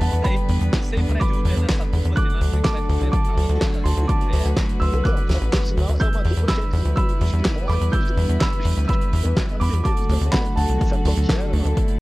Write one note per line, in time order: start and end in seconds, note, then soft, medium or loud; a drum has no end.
0.00 0.10 E2 medium
0.00 9.81 D3 medium
0.00 2.13 G3 medium
0.00 2.13 B3 medium
0.00 0.23 E4 medium
0.00 2.13 B4 medium
0.00 0.24 F#5 medium
0.00 0.25 A5 medium
0.00 open hi-hat loud
0.13 0.22 E2 medium
0.13 closed hi-hat medium
0.24 2.15 D4 medium
0.24 1.17 G5 medium
0.24 1.20 B5 medium
0.24 kick loud
0.24 closed hi-hat medium
0.36 closed hi-hat medium
0.49 0.58 E2 loud
0.49 open hi-hat loud
0.61 0.70 E2 medium
0.61 closed hi-hat medium
0.73 kick loud
0.73 snare loud
0.73 clap loud
0.73 closed hi-hat medium
0.85 closed hi-hat medium
0.97 1.06 E2 loud
0.97 open hi-hat loud
1.09 1.18 D2 medium
1.09 closed hi-hat soft
1.20 1.89 B5 medium
1.20 1.88 D6 medium
1.20 kick loud
1.20 closed hi-hat medium
1.33 closed hi-hat medium
1.45 1.54 E2 medium
1.45 open hi-hat loud
1.57 1.66 E2 medium
1.57 closed hi-hat medium
1.69 kick loud
1.69 snare loud
1.69 clap loud
1.69 closed hi-hat medium
1.81 closed hi-hat medium
1.93 2.02 E2 medium
1.93 open hi-hat loud
2.05 2.14 E2 medium
2.05 closed hi-hat medium
2.16 5.97 F#3 medium
2.16 5.97 A3 medium
2.16 5.97 F#4 medium
2.16 4.07 A4 medium
2.16 2.62 D6 medium
2.16 2.66 F#6 loud
2.16 kick loud
2.16 closed hi-hat medium
2.30 closed hi-hat medium
2.41 2.50 D2 loud
2.41 open hi-hat loud
2.53 2.62 D2 medium
2.53 closed hi-hat medium
2.64 3.10 A5 medium
2.64 3.10 D6 loud
2.64 kick loud
2.64 snare loud
2.64 clap loud
2.64 closed hi-hat medium
2.77 closed hi-hat medium
2.89 2.98 D2 medium
2.89 open hi-hat loud
3.01 3.10 C2 medium
3.01 closed hi-hat medium
3.12 3.81 A5 medium
3.12 3.87 D6 loud
3.12 kick loud
3.12 closed hi-hat medium
3.25 closed hi-hat medium
3.37 3.46 D2 loud
3.37 open hi-hat loud
3.49 3.58 D2 medium
3.49 closed hi-hat medium
3.61 kick loud
3.61 snare loud
3.61 clap loud
3.61 closed hi-hat medium
3.74 closed hi-hat medium
3.84 3.94 D2 loud
3.84 4.08 A5 medium
3.84 4.09 C6 medium
3.84 open hi-hat loud
3.97 4.06 D2 medium
3.97 closed hi-hat medium
4.08 5.99 B4 medium
4.08 4.78 A5 medium
4.08 4.76 D6 medium
4.08 kick loud
4.08 closed hi-hat medium
4.21 closed hi-hat medium
4.33 4.42 D2 loud
4.33 open hi-hat loud
4.45 4.54 D2 medium
4.45 closed hi-hat medium
4.57 kick loud
4.57 snare loud
4.57 clap loud
4.57 closed hi-hat medium
4.69 closed hi-hat medium
4.80 4.90 D2 loud
4.80 5.04 C6 medium
4.80 5.03 E6 loud
4.80 open hi-hat medium
4.93 5.02 C2 medium
4.93 closed hi-hat soft
5.04 5.73 D6 medium
5.04 5.72 F#6 medium
5.04 kick loud
5.04 closed hi-hat medium
5.17 closed hi-hat medium
5.29 5.38 D2 loud
5.29 snare medium
5.29 open hi-hat loud
5.41 5.50 A1 medium
5.41 closed hi-hat medium
5.53 kick loud
5.53 snare loud
5.53 clap loud
5.53 closed hi-hat medium
5.65 closed hi-hat medium
5.77 5.86 D2 medium
5.77 open hi-hat loud
5.89 5.98 D2 medium
5.89 closed hi-hat medium
6.00 9.81 G3 medium
6.00 9.81 B3 medium
6.00 9.81 E4 medium
6.00 9.81 B4 medium
6.00 6.46 E6 medium
6.00 6.45 G6 loud
6.00 kick loud
6.00 closed hi-hat medium
6.13 closed hi-hat medium
6.25 6.34 E2 loud
6.25 open hi-hat loud
6.37 6.46 E2 medium
6.37 closed hi-hat medium
6.48 6.94 B5 medium
6.48 6.94 E6 loud
6.48 kick loud
6.48 snare loud
6.48 clap loud
6.48 closed hi-hat medium
6.61 closed hi-hat soft
6.73 6.82 E2 medium
6.73 open hi-hat loud
6.85 6.94 D2 medium
6.85 closed hi-hat medium
6.96 7.65 B5 medium
6.96 7.64 E6 loud
6.96 kick loud
6.96 closed hi-hat medium
7.09 closed hi-hat medium
7.21 7.30 E2 medium
7.21 open hi-hat loud
7.33 7.42 E2 medium
7.33 closed hi-hat medium
7.45 kick loud
7.45 snare loud
7.45 clap loud
7.45 closed hi-hat medium
7.58 closed hi-hat medium
7.68 7.78 E2 medium
7.68 7.92 B5 medium
7.68 7.93 D6 medium
7.68 open hi-hat loud
7.81 7.90 E2 medium
7.81 closed hi-hat medium
7.92 8.38 E6 medium
7.92 8.42 G6 loud
7.92 kick loud
7.92 closed hi-hat medium
8.05 closed hi-hat medium
8.17 8.26 E2 loud
8.17 open hi-hat loud
8.29 8.38 E2 medium
8.29 closed hi-hat medium
8.40 8.86 B5 medium
8.40 8.86 E6 loud
8.40 kick loud
8.40 snare loud
8.40 clap loud
8.40 closed hi-hat medium
8.53 closed hi-hat medium
8.65 8.74 E2 loud
8.65 open hi-hat loud
8.77 8.86 D2 medium
8.77 closed hi-hat medium
8.88 9.57 B5 medium
8.88 9.63 E6 loud
8.88 kick loud
8.88 closed hi-hat medium
9.01 closed hi-hat medium
9.13 9.22 E2 loud
9.13 open hi-hat loud
9.25 9.34 E2 medium
9.25 closed hi-hat medium
9.37 kick loud
9.37 snare loud
9.37 clap loud
9.37 closed hi-hat medium
9.49 closed hi-hat medium
9.60 9.70 E2 medium
9.60 9.84 B5 medium
9.60 9.82 D6 medium
9.60 open hi-hat loud
9.73 9.82 E2 medium
9.73 closed hi-hat medium
9.84 11.98 D3 medium
9.84 11.98 F#3 medium
9.84 11.98 A3 medium
9.84 11.75 F#4 medium
9.84 11.98 A4 medium
9.84 10.30 A5 medium
9.84 10.29 D6 loud
9.84 kick loud
9.84 closed hi-hat medium
9.97 closed hi-hat medium
10.09 10.18 D2 loud
10.09 open hi-hat loud
10.21 10.30 D2 medium
10.21 closed hi-hat medium
10.32 10.56 F#5 medium
10.32 10.55 B5 medium
10.32 kick loud
10.32 snare loud
10.32 clap loud
10.32 closed hi-hat medium
10.45 closed hi-hat medium
10.56 10.66 D2 medium
10.56 11.98 F#5 medium
10.56 11.98 A5 medium
10.56 open hi-hat loud
10.69 10.78 C2 medium
10.69 closed hi-hat medium
10.81 kick loud
10.81 closed hi-hat medium
10.93 closed hi-hat medium
11.05 11.14 D2 loud
11.05 open hi-hat loud
11.16 11.26 D2 medium
11.16 closed hi-hat medium
11.29 kick loud
11.29 snare loud
11.29 clap loud
11.29 closed hi-hat medium
11.40 closed hi-hat medium
11.53 11.62 D2 loud
11.53 open hi-hat loud
11.65 11.74 D2 medium
11.65 closed hi-hat medium
11.77 11.98 E4 medium
11.77 kick loud
11.77 closed hi-hat medium
11.88 closed hi-hat medium